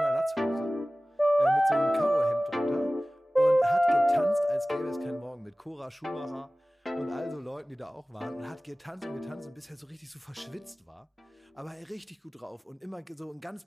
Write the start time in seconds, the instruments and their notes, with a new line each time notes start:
Already playing: analog synth lead E5
0.37 analog polysynth A#3 D4 E4 G4 D5
1.19 analog synth lead D5
1.45 analog synth lead G5
1.72 analog polysynth A#3 D4 E4 G4 D5, analog synth lead E5
1.99 analog synth lead D5
2.53 analog polysynth C4 D4 F4 A4 D5
3.35 analog synth lead C5
3.62 analog synth lead F5
3.88 analog polysynth C4 D4 F4 A4 D5
4.17 analog synth lead D5
4.70 analog polysynth C4 F4 A4 D5
6.04 analog polysynth C4 F4 A4 D5
6.86 analog polysynth C4 F4 A4 E5
8.20 analog polysynth C4 F4 A4 D5
9.02 analog polysynth A#3 E4 G4 D5
10.37 analog polysynth A#3 E4 G4 D5
11.18 analog polysynth A#3 E4 G4 D5
12.53 analog polysynth A#3 E4 G4 C5